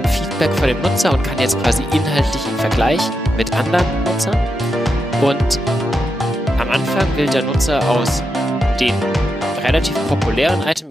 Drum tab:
HH |xxoxxxoxxxoxxxox|xxoxxxoxxxoxxxox|xxoxxxoxxxoxxxox|xxoxxxoxxxoxxxox|
CP |----x-x-----x---|----x-------x---|----x-x-----x---|----x-------x---|
SD |----o----o--o---|----o------oo---|----o----o--o---|----o------oo---|
BD |o---o---o---o---|o---o---o---o---|o---o---o---o---|o---o---o---o---|

HH |xxoxxxoxxxoxxxox|
CP |----x-x-----x---|
SD |----o----o--o---|
BD |o---o---o---o---|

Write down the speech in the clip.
Feedback von dem Nutzer und kann jetzt quasi inhaltlich ihn vergleichen mit anderen Nutzern. Und am Anfang wählt der Nutzer aus den relativ populären Item